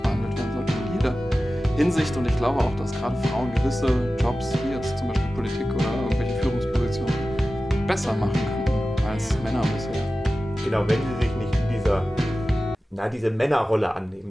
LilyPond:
<<
  \new Staff \with { instrumentName = "Steel-string acoustic guitar" } { \time 4/4 \key b \phrygian \tempo 4 = 94 g8 e'8 fis'8 b'8 e'8 fis'8 e'8 fis'8 | g8 e'8 g'8 b'8 e'8 g'8 e'8 g'8 | g8 e'8 g'8 b'8 e'8 g'8 e'8 g'8 | g8 e'8 g'8 c''8 e'8 g'8 e'8 g'8 |
g8 e'8 fis'8 b'8 e'8 fis'8 e'8 fis'8 | }
  \new Staff \with { instrumentName = "Fingered electric bass" } { \clef bass \time 4/4 \key b \phrygian g,,4. a,,8 fis,,8 a,,8 fis,,8 a,,8 | g,,8. b,,8. a,,8 a,,8 b,,8 a,,8 fis,,8 | g,,8. b,,8. a,,8 b,,8 g,,8 b,,8 b,,8 | g,,8. b,,8. a,,8 a,,8 b,,8 a,,8 fis,,8 |
g,,8. a,,8. g,,8 a,,8 fis,,8 a,,8 a,,8 | }
  \new DrumStaff \with { instrumentName = "Drums" } \drummode { \time 4/4 <hh bd>8 hh8 <hh sn>8 <hh bd>8 <hh bd>8 <hh bd>16 hh16 <hh sn>8 <hh bd>8 | <hh bd>8 hh8 <hh sn>8 <hh bd>8 <hh bd>8 <hh bd>8 <hh sn>8 hh8 | <hh bd>8 hh8 <hh sn>8 <hh bd>16 hh16 <hh bd>8 <hh bd>8 <hh sn>8 <hh bd>8 | <hh bd>8 hh8 <hh sn>8 <hh bd>8 <hh bd>8 <hh bd>16 hh16 <hh sn>8 hh8 |
<hh bd>8 hh8 <hh sn>8 <hh bd>8 <hh bd>8 <hh bd>8 <hh sn>8 <hh bd>8 | }
>>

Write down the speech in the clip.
behandelt werden sollten in jeder Hinsicht. Und ich glaube auch, dass gerade Frauen gewisse Jobs, wie jetzt zum Beispiel Politik oder irgendwelche Führungspositionen, besser machen könnten als ja. Männer bisher. Genau, wenn sie sich nicht in dieser na, diese Männerrolle annehmen.